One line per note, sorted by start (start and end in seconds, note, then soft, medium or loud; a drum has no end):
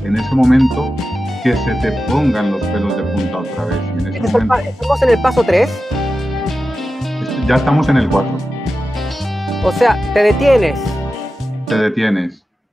0.00 0.33 G1 medium
0.00 0.13 A3 medium
0.00 0.13 B3 medium
0.00 0.13 D4 medium
0.00 0.13 E4 medium
0.00 muted clean electric guitar stroke soft
0.15 0.29 F3 medium
0.15 0.30 B3 medium
0.15 0.29 D4 medium
0.15 0.29 A4 medium
0.15 snare soft
0.15 closed hi-hat medium
0.20 0.31 A#5 medium
0.30 muted clean electric guitar stroke soft
0.43 0.99 D2 medium
0.43 closed hi-hat medium
0.57 muted clean electric guitar stroke soft
0.61 0.72 A#5 medium
0.70 1.30 A3 medium
0.70 1.30 B3 medium
0.70 1.30 D4 medium
0.70 1.30 F4 medium
0.70 muted clean electric guitar stroke soft
0.70 closed hi-hat medium
0.74 0.86 G5 medium
0.85 muted clean electric guitar stroke soft
0.97 1.14 F3 medium
0.97 1.15 B3 medium
0.97 1.15 D4 medium
0.97 1.15 A4 medium
0.97 snare loud
0.97 closed hi-hat medium
1.02 1.15 A#5 medium
1.12 1.34 G2 medium
1.12 1.27 G5 medium
1.24 1.39 F3 medium
1.24 1.39 B3 medium
1.24 1.39 D4 medium
1.24 1.38 A4 medium
1.24 open hi-hat medium
1.29 1.41 F#5 medium
1.39 1.54 F5 medium
1.39 muted clean electric guitar stroke soft
1.53 1.98 C2 medium
1.53 1.69 E3 medium
1.53 2.32 G3 medium
1.53 2.32 A#3 medium
1.53 1.70 A#3 medium
1.53 2.32 D4 medium
1.53 1.70 D4 medium
1.53 2.32 E4 medium
1.53 1.70 G4 medium
1.53 1.68 A#5 medium
1.53 kick medium
1.53 closed hi-hat medium
1.70 1.81 G5 medium
1.80 1.95 D#5 medium
1.80 muted clean electric guitar stroke soft
1.80 kick medium
1.80 closed hi-hat medium
1.93 2.07 A#3 soft
1.93 2.07 D4 soft
1.93 2.07 G4 soft
1.93 2.09 C5 medium
2.07 2.30 E2 medium
2.07 3.69 C5 medium
2.07 muted clean electric guitar stroke soft
2.07 snare loud
2.07 closed hi-hat medium
2.21 muted clean electric guitar stroke soft
2.21 snare soft
2.34 2.49 E3 medium
2.34 2.48 A#3 medium
2.34 2.48 D4 medium
2.34 2.47 G4 medium
2.34 closed hi-hat medium
2.48 muted clean electric guitar stroke soft
2.61 2.84 F2 medium
2.61 2.76 D#3 medium
2.61 2.84 G3 medium
2.61 2.84 A3 medium
2.61 2.76 A3 medium
2.61 2.84 C4 medium
2.61 2.76 C4 medium
2.61 2.84 D#4 medium
2.61 2.75 G4 medium
2.61 closed hi-hat medium
2.76 muted clean electric guitar stroke medium
2.89 3.49 G3 medium
2.89 3.49 A3 medium
2.89 3.49 C4 medium
2.89 3.49 D4 medium
2.89 muted clean electric guitar stroke soft
2.89 closed hi-hat medium
3.03 3.26 F2 medium
3.03 muted clean electric guitar stroke soft
3.16 3.33 D#3 medium
3.16 3.34 A3 loud
3.16 3.34 C4 medium
3.16 3.34 G4 loud
3.16 snare loud
3.16 closed hi-hat medium
3.44 3.58 D#3 medium
3.44 3.58 A3 medium
3.44 3.58 C4 medium
3.44 3.57 G4 medium
3.44 open hi-hat medium
3.58 3.69 A2 medium
3.58 muted clean electric guitar stroke soft
3.71 4.17 G2 medium
3.71 4.50 F3 medium
3.71 3.88 F3 medium
3.71 4.51 A3 medium
3.71 4.50 B3 medium
3.71 3.88 B3 loud
3.71 4.50 D4 medium
3.71 3.89 D4 medium
3.71 3.89 A4 medium
3.71 kick loud
3.71 closed hi-hat medium
3.99 muted clean electric guitar stroke soft
3.99 kick medium
3.99 closed hi-hat medium
4.12 4.26 B3 soft
4.12 4.26 D4 soft
4.12 4.26 A4 medium
4.26 4.72 G2 medium
4.26 muted clean electric guitar stroke soft
4.26 snare loud
4.26 closed hi-hat medium
4.40 muted clean electric guitar stroke soft
4.40 kick medium
4.53 4.68 F3 medium
4.53 4.68 B3 medium
4.53 4.67 D4 medium
4.53 4.66 A4 medium
4.53 kick medium
4.53 open hi-hat medium
4.67 muted clean electric guitar stroke soft
4.81 5.38 D2 medium
4.81 5.10 A#5 medium
4.81 closed hi-hat medium
4.95 muted clean electric guitar stroke soft
5.09 5.68 F3 medium
5.09 5.68 A3 medium
5.09 5.69 B3 medium
5.09 5.68 E4 medium
5.09 5.26 G5 medium
5.09 muted clean electric guitar stroke soft
5.09 closed hi-hat medium
5.23 5.41 F#5 medium
5.23 muted clean electric guitar stroke soft
5.36 5.53 F3 medium
5.36 5.53 B3 medium
5.36 5.54 D4 medium
5.36 5.54 A4 medium
5.36 snare loud
5.36 closed hi-hat medium
5.41 5.52 F5 medium
5.50 5.73 G2 medium
5.54 5.66 D#5 medium
5.63 5.78 F3 medium
5.63 5.78 B3 medium
5.63 5.78 D4 medium
5.63 5.77 A4 medium
5.63 open hi-hat medium
5.68 5.93 C5 medium
5.78 muted clean electric guitar stroke soft
5.91 6.36 C2 medium
5.91 6.70 E3 medium
5.91 6.08 E3 medium
5.91 6.70 G3 medium
5.91 6.70 A#3 medium
5.91 6.08 A#3 medium
5.91 6.70 D4 medium
5.91 6.19 D4 medium
5.91 6.08 D4 medium
5.91 6.19 E4 medium
5.91 6.09 G4 medium
5.91 6.19 A#4 medium
5.91 kick medium
5.91 crash medium
5.95 6.46 G4 medium
6.18 muted clean electric guitar stroke soft
6.18 closed hi-hat medium
6.32 6.46 A#3 soft
6.32 6.46 D4 soft
6.32 6.46 G4 medium
6.46 6.69 C2 medium
6.46 6.87 D4 medium
6.46 6.87 E4 medium
6.46 6.87 A#4 medium
6.46 muted clean electric guitar stroke soft
6.46 snare loud
6.46 closed hi-hat medium
6.50 6.75 D#4 medium
6.60 muted clean electric guitar stroke soft
6.73 6.87 E3 medium
6.73 6.87 A#3 medium
6.73 6.87 D4 medium
6.73 6.86 G4 medium
6.73 open hi-hat medium
6.78 7.02 C4 medium
6.87 muted clean electric guitar stroke soft
7.01 7.24 C3 medium
7.01 7.29 D#4 medium
7.01 closed hi-hat medium
7.14 muted clean electric guitar stroke soft
7.28 7.88 E3 medium
7.28 7.87 G3 medium
7.28 7.88 A#3 medium
7.28 8.36 C4 medium
7.28 7.88 D4 medium
7.28 7.70 D4 medium
7.28 7.70 E4 medium
7.28 7.70 A#4 medium
7.28 muted clean electric guitar stroke soft
7.28 closed hi-hat medium
7.42 7.65 C2 medium
7.42 muted clean electric guitar stroke soft
7.42 kick medium
7.42 snare soft
7.55 7.72 E3 medium
7.55 7.73 A#3 medium
7.55 7.73 D4 medium
7.55 7.73 G4 medium
7.55 snare loud
7.55 closed hi-hat medium
7.83 7.97 E3 medium
7.83 7.97 A#3 medium
7.83 7.97 D4 medium
7.83 7.96 G4 medium
7.83 kick medium
7.83 closed hi-hat medium
7.97 8.08 E2 medium
7.97 muted clean electric guitar stroke soft
7.97 snare soft
8.10 8.56 C3 medium
8.10 8.89 E3 medium
8.10 8.27 E3 medium
8.10 8.89 G3 medium
8.10 8.90 A#3 medium
8.10 8.28 A#3 medium
8.10 8.90 D4 medium
8.10 8.38 D4 medium
8.10 8.28 D4 loud
8.10 8.38 E4 medium
8.10 8.28 G4 medium
8.10 8.38 A#4 medium
8.10 kick medium
8.10 closed hi-hat medium
8.38 muted clean electric guitar stroke soft
8.38 closed hi-hat medium
8.52 8.65 A#3 medium
8.52 8.66 D4 medium
8.52 8.65 G4 medium
8.65 9.10 C2 loud
8.65 9.07 D4 medium
8.65 9.07 E4 medium
8.65 9.07 A4 loud
8.65 muted clean electric guitar stroke soft
8.65 snare loud
8.65 closed hi-hat medium
8.80 muted clean electric guitar stroke soft
8.93 9.07 E3 medium
8.93 9.08 A#3 medium
8.93 9.11 C4 medium
8.93 9.07 D4 medium
8.93 9.07 G4 medium
8.93 open hi-hat medium
9.08 9.22 D#4 medium
9.08 muted clean electric guitar stroke soft
9.08 snare soft
9.20 9.77 G2 medium
9.20 closed hi-hat medium
9.25 9.49 G4 medium
9.35 muted clean electric guitar stroke soft
9.48 10.07 E3 medium
9.48 10.07 G3 medium
9.48 10.07 A#3 medium
9.48 10.07 D4 medium
9.48 9.89 D4 medium
9.48 9.89 E4 medium
9.48 9.89 A4 medium
9.48 muted clean electric guitar stroke soft
9.48 closed hi-hat medium
9.52 11.11 G4 medium
9.62 muted clean electric guitar stroke soft
9.62 kick medium
9.62 snare soft
9.76 9.92 E3 medium
9.76 9.92 A#3 medium
9.76 9.93 D4 medium
9.76 9.93 G4 loud
9.76 snare loud
9.76 closed hi-hat medium
9.89 10.12 C2 medium
10.03 10.17 E3 medium
10.03 10.17 A#3 medium
10.03 10.17 D4 medium
10.03 10.16 G4 medium
10.03 kick medium
10.03 closed hi-hat medium
10.17 muted clean electric guitar stroke soft
10.17 snare soft
10.29 10.75 C2 loud
10.29 11.09 E3 medium
10.29 10.47 E3 medium
10.29 11.09 G3 medium
10.29 11.09 A#3 medium
10.29 10.47 A#3 medium
10.29 11.09 C4 medium
10.29 10.58 D4 medium
10.29 10.48 D4 medium
10.29 10.58 E4 medium
10.29 10.48 G4 loud
10.29 10.58 A4 medium
10.29 kick loud
10.29 closed hi-hat medium
10.58 muted clean electric guitar stroke soft
10.58 closed hi-hat medium
10.71 10.84 A#3 soft
10.71 10.85 D4 medium
10.71 10.85 G4 medium
10.85 11.07 C2 medium
10.85 11.26 D4 loud
10.85 11.26 E4 medium
10.85 11.26 A#4 loud
10.85 muted clean electric guitar stroke soft
10.85 snare loud
10.85 closed hi-hat medium
10.99 muted clean electric guitar stroke medium
11.12 11.26 E3 medium
11.12 11.27 A#3 medium
11.12 11.26 D4 loud
11.12 11.25 G4 medium
11.12 open hi-hat medium
11.26 muted clean electric guitar stroke soft
11.40 11.62 C3 loud
11.40 closed hi-hat medium
11.54 muted clean electric guitar stroke soft
11.67 11.81 E3 medium
11.67 11.81 G3 medium
11.67 11.81 A#3 medium
11.67 11.81 D4 medium
11.67 11.81 E4 medium
11.67 11.81 A#4 medium
11.67 muted clean electric guitar stroke soft
11.67 closed hi-hat medium
11.71 11.81 D#5 loud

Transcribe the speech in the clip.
en ese momento, que se te pongan los pelos de punta otra vez. Y en ese momento, ¿Estamos en el paso 3? Este, ya estamos en el 4. O sea, te detienes. Te detienes.